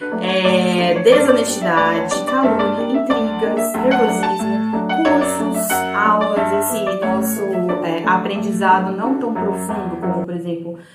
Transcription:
0.00 0.22 B4 medium
0.11 0.30 F#3 soft
0.11 0.30 A3 soft
0.11 0.30 D4 soft
0.28 0.45 C#5 medium
0.45 0.73 A2 medium
0.45 0.92 D5 medium
0.78 0.96 F#3 soft
0.78 0.96 A3 soft
0.78 0.97 D4 soft
0.96 1.12 C#5 medium
1.12 1.40 G2 medium
1.12 1.31 B3 soft
1.12 1.27 D5 medium
1.28 1.59 D5 medium
1.46 1.64 G3 soft
1.46 1.64 B3 soft
1.46 1.64 D4 soft
1.61 1.77 E5 medium
1.77 2.05 D2 medium
1.77 1.93 D5 medium
1.95 2.10 C#5 medium
2.11 2.29 G3 soft
2.11 2.29 B3 soft
2.11 2.30 D4 soft
2.11 2.26 D5 medium
2.27 2.43 D5 medium
2.43 2.71 G2 medium
2.43 2.63 A#3 soft
2.43 2.59 E5 medium
2.59 2.90 D5 medium
2.77 2.95 G3 soft
2.77 2.95 A#3 soft
2.77 2.95 D4 medium
2.94 3.10 E5 medium
3.10 3.37 D2 medium
3.10 3.49 D5 medium
3.43 3.60 G3 soft
3.43 3.60 A#3 soft
3.43 3.61 D4 medium
3.57 3.84 E5 medium
3.74 4.02 D2 medium
3.74 3.94 F#3 medium
3.91 4.22 F#5 medium
4.06 4.25 F#3 medium
4.06 4.25 A3 medium
4.06 4.26 D4 medium
4.23 4.76 A5 medium
4.39 4.67 A2 medium
4.73 4.91 F#3 medium
4.73 4.91 A3 soft
4.73 4.91 D4 medium
4.89 5.06 F#5 medium
5.05 5.33 F#2 medium
5.05 5.22 C#5 loud
5.21 5.48 D5 medium
5.38 5.56 F#3 soft
5.38 5.57 A3 medium
5.38 5.57 D4 medium
5.54 5.71 E5 medium
5.70 5.99 F#2 medium
5.70 6.10 F#5 medium
6.03 6.21 F#3 soft
6.03 6.22 A3 soft
6.03 6.22 D4 soft
6.21 6.37 D5 medium
6.36 6.65 G2 medium
6.36 6.51 E5 medium
6.52 6.84 E5 medium
6.69 6.88 E3 soft
6.69 6.88 B3 soft
6.69 6.88 E4 medium
6.86 7.03 D5 medium
7.02 7.31 A2 medium
7.02 7.22 C#4 soft
7.02 7.50 C#5 medium
7.36 7.54 E3 soft
7.36 7.54 A3 soft
7.36 7.55 E4 soft
7.53 7.69 E5 medium
7.69 7.97 D3 medium
7.69 7.89 F#4 soft
7.69 9.98 D5 medium
8.03 8.21 F#3 soft
8.03 8.21 A3 soft
8.03 8.22 D4 soft
8.35 8.64 A2 soft
8.69 8.87 F#3 soft
8.69 8.87 A3 soft
8.69 8.88 D4 soft
9.03 9.31 D3 medium
9.03 9.23 F#4 soft
9.35 9.61 F#2 medium
9.35 9.60 F#3 medium
9.69 9.94 E2 medium
9.69 9.94 E3 soft
10.02 10.24 F#2 medium
10.02 10.24 F#3 medium

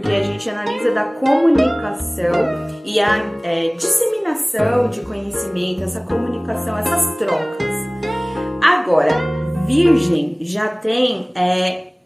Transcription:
0.04 0.32 G#1 medium
0.04 0.79 D#4 medium
0.04 0.80 G#4 medium
0.04 0.60 G#4 medium
0.04 0.78 A#4 medium
0.04 0.80 C5 medium
0.66 1.25 C5 medium
0.79 1.54 D#4 medium
0.79 1.55 G#4 medium
0.79 1.54 A#4 medium
1.26 1.57 C#5 medium
1.55 1.83 D#2 medium
1.55 2.29 D#4 medium
1.55 2.31 G#4 medium
1.55 2.29 A#4 medium
1.55 2.31 C5 medium
1.55 2.33 F5 loud
1.99 2.69 D#2 medium
2.30 3.06 D#4 medium
2.30 3.06 G#4 medium
2.30 3.05 A#4 medium
2.30 3.06 C5 medium
2.30 3.09 D#5 medium
3.06 3.35 C#2 medium
3.06 3.83 F4 medium
3.06 3.83 G#4 medium
3.06 3.81 A#4 medium
3.06 3.82 C#5 medium
3.06 5.30 C#5 medium
3.82 4.58 F4 medium
3.82 4.59 G#4 medium
3.82 4.57 A#4 medium
3.82 4.58 C#5 medium
4.59 4.86 G#1 medium
4.59 5.34 F4 medium
4.59 5.35 G#4 medium
4.59 5.32 A#4 medium
4.59 5.34 C#5 medium
5.02 5.30 C#2 medium
5.33 5.72 D#2 medium
5.33 6.10 F4 medium
5.33 6.10 G#4 medium
5.33 6.08 A#4 medium
5.33 6.09 C#5 medium
5.77 6.05 F2 medium
6.09 7.07 F2 loud
6.09 6.53 D#4 medium
6.09 6.53 F4 medium
6.09 6.52 G#4 medium
6.09 6.52 C5 medium
6.53 6.84 D#4 soft
6.53 6.85 F4 soft
6.53 6.84 C5 medium
6.85 7.28 D#4 medium
6.85 7.28 F4 medium
6.85 7.27 G#4 medium
6.85 7.29 C5 medium
6.85 7.27 C5 medium
7.28 7.60 D#4 soft
7.28 7.60 F4 soft
7.28 7.60 A#4 medium
7.28 7.59 C5 soft
7.60 8.57 C2 loud
7.60 8.04 D#4 soft
7.60 8.03 F4 medium
7.60 8.04 G#4 medium
7.60 8.03 G#4 medium
7.60 8.03 C5 medium
8.03 8.34 D#4 soft
8.03 8.35 F4 soft
8.03 9.06 A#4 medium
8.03 8.35 C5 soft
8.35 9.11 D#4 medium
8.35 9.11 F4 medium
8.35 9.10 G#4 medium
8.35 9.12 C5 medium
9.09 10.08 D#2 loud
9.09 9.54 F4 medium
9.09 9.54 F#4 medium
9.09 9.54 A#4 medium
9.09 10.15 C5 medium
9.09 9.53 C5 medium
9.55 9.85 F4 soft
9.55 9.86 F#4 soft
9.55 9.85 C5 soft
9.85 10.15 F4 medium
9.85 10.15 F#4 medium
9.85 10.15 A#4 medium
9.85 10.15 C5 medium

